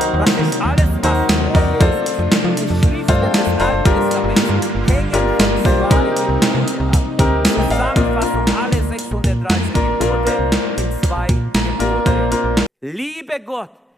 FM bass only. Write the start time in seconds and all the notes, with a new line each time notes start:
0.14 D#2
0.27 D#3
0.39 D#3
0.65 D#2
0.78 D#2
1.04 D#2
1.29 D#2
1.55 E2
1.81 F2
2.19 F2
2.32 F3
2.44 F3
2.70 F2
3.09 G2
3.47 F2
3.60 F1
3.73 F#1
3.86 G1
4.24 G1
4.37 G2
4.50 G2
4.75 G1
4.88 G1
5.14 G1
5.39 G1
5.65 B1
5.91 C2
6.29 C2
6.42 C3
6.55 C3
6.80 C2
7.19 D2
7.57 C2
7.70 A1
7.96 A#1
8.34 A#1
8.72 D2
9.11 A#1
9.24 A#2
9.50 F2
9.75 A1
10.01 A#1
10.39 C2
10.78 A#1
11.16 A#1
11.29 A#2
11.55 A#1
11.80 A1
12.06 A#1
12.44 A#1